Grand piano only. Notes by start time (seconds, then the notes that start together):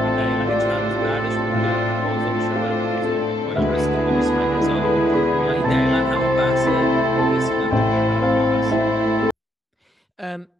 Already playing: A1 C4 E5 F5
0.46 F4 D5
1.02 A4
1.54 A2
2.05 C4
2.55 F4
3.06 A4
3.56 D2 E5
4.10 B3
4.61 E4
5.13 G#4 B5
5.64 C2 A5
6.15 C4 C6
6.67 E4 B5
7.19 A4 A5
7.71 A1 G5
8.22 C4 F5
8.71 E4 E5
9.22 A4